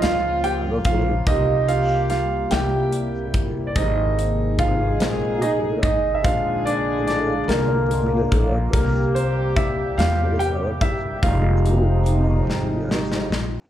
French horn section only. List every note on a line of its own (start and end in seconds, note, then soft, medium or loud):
0.00 1.23 F4 loud
1.28 2.51 G4 loud
2.52 3.30 G4 loud
3.77 6.21 G#4 loud
6.25 8.43 G#4 loud
8.73 10.77 G4 loud
10.81 10.97 G4 medium
11.23 12.02 F4 loud
12.06 13.03 D#4 medium
13.31 13.60 F4 medium